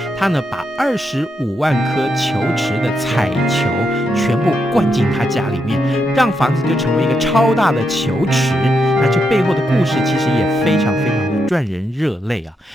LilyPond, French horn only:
\new Staff \with { instrumentName = "French horn" } { \time 7/8 \key c \phrygian \tempo 4 = 128 r2. r8 | ees'2.~ ees'8 | f'2.~ f'8 | g'4 f'8 des'4. r8 |
ees'2. r8 | g'2.~ g'8 | ees'2. des'8 | }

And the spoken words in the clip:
他呢，把二十五万颗球池的彩球全部灌进他家里面，让房子就成为一个超大的球池。那这背后的故事其实也非常非常的赚人热泪啊。